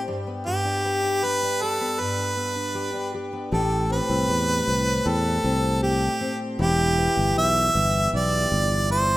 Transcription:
Already playing: G3 C4 G4
0.08 G2
0.27 B3
0.46 G2 G4
0.65 D4
0.85 B3
1.04 D4
1.23 G4 B4
1.43 D4
1.62 G4 A4
1.81 B3
2.00 G2 B4
2.19 D4
2.37 B3
2.56 D4
2.75 G4
2.94 D4
3.14 G4
3.33 B3
3.52 A1 A2 G4 A4
3.90 C4 B4
4.10 C2
4.28 E2 G3
4.67 C2 C4
5.06 E2 G3 A4
5.44 C2 C4
5.83 G4
6.21 C4
6.59 E1 E2 E4 G4
6.98 B3
7.17 G1
7.36 B1 G3 E5
7.74 G1 B3
8.13 B1 G3 D5
8.52 G1
8.90 E4 C5

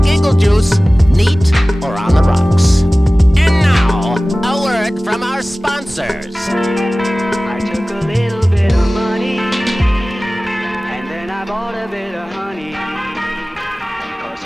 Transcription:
Already playing: F2 F3 A3 D4 G4
0.03 shaker
0.16 shaker
0.31 F2, shaker
0.44 kick, shaker
0.58 shaker
0.71 G2, cross-stick, shaker
0.86 kick
0.99 D2, kick, shaker
1.13 F2, shaker
1.27 cross-stick, shaker
1.41 D2, shaker
1.54 kick, clap, shaker
1.69 cross-stick, shaker
1.82 shaker
1.97 shaker
2.07 F2 F3 A3, kick, shaker
2.11 D4 G4
2.23 shaker
2.36 shaker
2.51 F2, shaker
2.64 kick, shaker
2.78 shaker
2.92 C2, shaker
3.06 kick, shaker
3.20 C2, kick, shaker
3.34 D2, shaker
3.46 F3 A3 D4 G4, cross-stick, shaker
3.61 F2, shaker
3.75 kick, clap, shaker
3.89 cross-stick, shaker
4.02 shaker
4.16 cross-stick, shaker
4.27 G3 A3, shaker
4.31 F4 A4
4.35 A#3
4.44 shaker
4.57 shaker
4.72 shaker
4.85 shaker
4.99 shaker
5.12 cross-stick, shaker
5.40 shaker
5.55 shaker
5.67 cross-stick, shaker
5.81 shaker
5.95 shaker
6.09 cross-stick, shaker
6.22 shaker
6.37 shaker
6.47 G3 A#3, shaker
6.52 F4 A#4
6.63 shaker
6.77 shaker
6.92 shaker
7.05 shaker
7.19 shaker
7.32 cross-stick, shaker
7.60 high tom, shaker
7.74 high tom, shaker
7.88 shaker
8.01 mid tom, shaker
8.15 mid tom, shaker
8.29 shaker
8.42 floor tom, shaker
8.57 floor tom, shaker
8.64 G3
8.68 A#3, kick, crash
8.73 F4
8.78 A4
9.52 snare
9.67 snare
9.80 kick

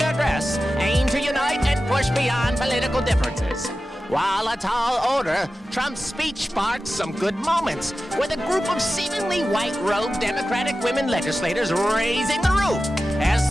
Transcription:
Already playing: B2 G3 B3 D4 A4 E5
0.00 B3, finger snap, shaker
0.14 shaker
0.27 D2 D4 D5
0.41 shaker
0.54 B3, shaker
0.61 shaker
0.81 A4
0.94 kick, shaker
1.08 D4, finger snap, shaker
1.22 shaker
1.35 A4 F#5
1.49 shaker
1.62 G2 G3 E4, kick, shaker
1.76 shaker
1.89 D4 G5
2.03 B2, shaker
2.16 B3, finger snap, shaker
2.30 shaker
2.43 D2 D4 D5, kick
2.57 shaker
2.70 B3, shaker
2.84 finger snap, shaker
2.97 A4
3.10 kick, shaker
3.24 D4, finger snap, cross-stick, shaker
3.37 kick, cross-stick, shaker
3.51 A4, cross-stick
3.65 cross-stick, shaker
3.78 G3 A3 D4 A4, shaker
3.92 shaker
4.19 shaker
4.32 shaker
4.46 shaker
4.73 shaker
4.86 shaker
5.00 shaker
5.27 shaker
5.41 shaker
5.54 shaker
5.81 shaker
5.95 shaker
6.08 shaker
6.36 shaker
6.49 shaker
6.63 shaker
6.97 shaker
7.03 shaker
7.17 shaker
7.44 shaker
7.57 shaker
7.71 shaker
7.98 shaker
8.11 G3 B3 G5, shaker
8.25 shaker
8.38 B3 E5
8.52 shaker
8.65 A4, shaker
8.79 shaker
8.81 shaker
8.84 shaker
8.86 shaker
8.88 shaker
8.90 D4 D5, shaker
9.06 shaker
9.10 shaker
9.15 B3, shaker
9.19 shaker
9.33 shaker
9.45 A4
9.60 shaker
9.73 D4, shaker
9.87 shaker
10.00 A4 F#5
10.14 shaker
10.27 G3 G5, shaker
10.41 shaker
10.53 B3 F#5
10.68 shaker
10.80 A4 E5, shaker
10.95 shaker
11.07 D4 D5
11.22 shaker
11.35 B3, shaker
11.49 shaker
11.62 G4
11.75 A4, shaker
11.79 shaker
11.83 shaker
11.86 D4, shaker
11.90 shaker
11.93 shaker
11.96 shaker
11.99 shaker
12.03 shaker
12.16 A4 A5
12.30 shaker
12.43 D2 D3 G3 A3 D4 A4 G5, kick, open hi-hat, shaker
12.57 shaker
12.70 D4 E5
12.84 open hi-hat, shaker
12.91 E5
12.97 G3 D5, finger snap, open hi-hat, shaker
13.11 shaker
13.24 C2 D4 F#5, open hi-hat
13.38 open hi-hat, shaker

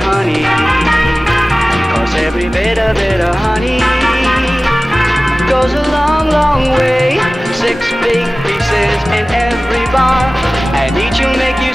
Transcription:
Already playing: A#1 A#2 C#3 F3 F#4 G#4
0.01 closed hi-hat
0.12 A#2 A#3 F4, open hi-hat
0.35 C#4 F#4, snare, closed hi-hat
0.47 closed hi-hat
0.58 F2 A#3 G#4, closed hi-hat
0.70 A#1, closed hi-hat
0.81 F3, closed hi-hat
0.92 closed hi-hat
1.04 A#1 C#3 A#4
1.16 closed hi-hat
1.27 A#1 A#2 F4, closed hi-hat
1.38 closed hi-hat
1.49 C#3 G#4, closed hi-hat
1.61 closed hi-hat
1.72 F2 F3 F#4, closed hi-hat
1.84 closed hi-hat
1.96 A#1 A#3 F4, closed hi-hat
2.19 C#4 F#4, snare, closed hi-hat
2.30 closed hi-hat
2.41 A#3 G#4, closed hi-hat
2.53 A#1, closed hi-hat
2.64 F3, closed hi-hat
2.76 closed hi-hat
2.87 A#1 C#3
2.99 closed hi-hat
3.10 A#1 A#2 F4, closed hi-hat
3.21 closed hi-hat
3.33 C#3 G#4, closed hi-hat
3.44 A#1, closed hi-hat
3.56 F3 F#4, closed hi-hat
3.67 closed hi-hat
3.78 A#1 A#3 F4, open hi-hat
4.02 C#4 F#4, snare, closed hi-hat
4.13 closed hi-hat
4.24 A#3 G#4, closed hi-hat
4.36 A#1, closed hi-hat
4.47 F3, closed hi-hat
4.59 closed hi-hat
4.70 C#3 A#4
4.82 closed hi-hat
4.93 A#1 A#2 F4, closed hi-hat
5.05 closed hi-hat
5.16 C#3 G#4, closed hi-hat
5.28 closed hi-hat
5.39 F3 F#4, closed hi-hat
5.51 closed hi-hat
5.62 A#1 A#3 F4, closed hi-hat
5.85 C#4 F#4, snare, closed hi-hat
5.97 closed hi-hat
6.08 A#3 G#4, closed hi-hat
6.19 A#1, closed hi-hat
6.31 F3, closed hi-hat
6.42 closed hi-hat
6.54 G#1 C#3
6.65 closed hi-hat
6.76 A#2 F4, closed hi-hat
6.88 closed hi-hat
6.99 C#3 G#4, closed hi-hat
7.11 closed hi-hat
7.22 F3 F#4, closed hi-hat
7.34 closed hi-hat
7.45 A#3 F4, open hi-hat
7.68 C#4 F#4, snare, closed hi-hat
7.80 closed hi-hat
7.91 A#3 G#4, closed hi-hat
8.03 closed hi-hat
8.14 F3, closed hi-hat
8.25 closed hi-hat
8.37 C#3 A#4
8.48 closed hi-hat
8.60 A#1 A#2 A#3 F4 C#5 F5, closed hi-hat, crash
8.71 closed hi-hat
8.82 C#3 G#5, closed hi-hat
8.94 closed hi-hat
9.05 F2 F3 F#5, closed hi-hat
9.17 closed hi-hat
9.29 A#1 A#3 F5, closed hi-hat
9.40 closed hi-hat
9.51 C#4 F#5, snare, closed hi-hat
9.63 closed hi-hat
9.74 A#3 G#5, closed hi-hat
9.86 A#1, closed hi-hat
9.97 F3, closed hi-hat
10.09 closed hi-hat
10.20 A#1 C#3, closed hi-hat
10.42 A#1 A#2 F5, closed hi-hat
10.54 closed hi-hat
10.66 C#3 G#5, closed hi-hat
10.77 closed hi-hat
10.88 F3 F#5, closed hi-hat
11.00 closed hi-hat
11.11 A#1 A#3 F5, closed hi-hat
11.23 closed hi-hat
11.34 C#4 F#5, snare, closed hi-hat
11.46 closed hi-hat
11.57 A#3 G#5, closed hi-hat

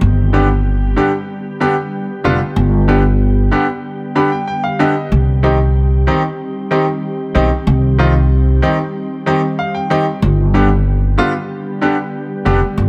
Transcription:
Already playing: G3
0.01 G1 D3 B3 G4
0.33 D3 G3 B3 D4 G4
0.96 D3 G3 B3 D4 G4
1.60 D3 G3 B3 D4 G4
2.24 F1 D3 G3 B3 D4 F4
2.56 G1
2.88 D3 G3 B3 D4 G4
3.51 D3 G3 B3 D4 G4
4.15 D3 G3 B3 D4 G4 B5
4.32 G5
4.47 G5
4.64 F5
4.79 D3 G3 B3 D4 G4 D#5
5.12 C2 D#3 G3 C4
5.43 D#3 G3 C4 D#4 G4
6.07 D#3 G3 C4 D#4 G4
6.71 D#3 G3 C4 D#4 G4
7.35 B1 D#3 G3 C4 D#4 G4
7.67 C2
7.98 D#3 G3 C4 D#4 F4
8.62 D#3 G3 C4 D#4 G4
9.26 D#3 G3 C4 D#4 G4
9.59 F5
9.75 G5
9.90 D#3 G3 C4 D#4 G4
10.22 G1 D3 B3 G4
10.54 D3 G3 B3 D4 G4
11.18 D3 G3 B3 D4 F4
11.81 D3 G3 B3 D4 G4
12.45 F1 D3 G3 B3 D4 G4
12.78 G1

